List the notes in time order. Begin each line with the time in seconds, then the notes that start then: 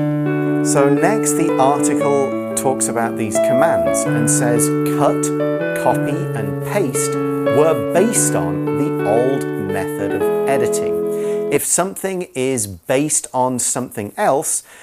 Already playing: D3 D5
0.26 F#4
0.46 D4
0.77 G#4
0.97 A4
1.28 D4
1.49 B4
1.79 D4
1.99 A2 C#5
2.32 E4
2.51 G4
2.82 E4
3.03 G4
3.35 E5
3.85 C#4 C#5
4.05 D3 B4
4.38 F#4
4.56 A4
4.89 F#4
5.08 A4
5.40 D5
5.59 E3 B4
5.90 D3
6.11 C#3 A4
6.43 C#4
6.61 C#4
6.95 A4
7.14 C#4
7.46 C#5
7.64 C#4
7.95 A3 B4
8.14 D3 F#4
8.47 F#4
8.67 A4
8.99 F#4
9.17 A4
9.69 A4
10.00 D4
10.10 F#4
10.19 E2 G#3 E4 G#4
10.52 E4
11.03 E4
11.24 E4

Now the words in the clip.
So, next, the article talks about these commands and says cut, copy, and paste were based on the old method of editing. If something is based on something else,